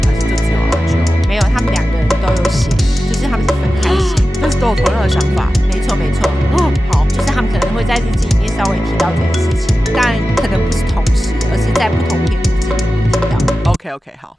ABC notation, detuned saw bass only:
X:1
M:4/4
L:1/8
Q:1/4=174
K:A
V:1 name="Detuned saw bass" clef=bass
A,,,4 E,,3 z | A,,,4 A,,,4 | F,,,4 C,,3 z | F,,,4 C,,4 |
F,,,4 C,,3 z | F,,,4 E,,,4 | A,,,4 E,,3 z | A,,,4 E,,,4 |
A,,,4 E,,3 z | A,,,4 A,,,4 |]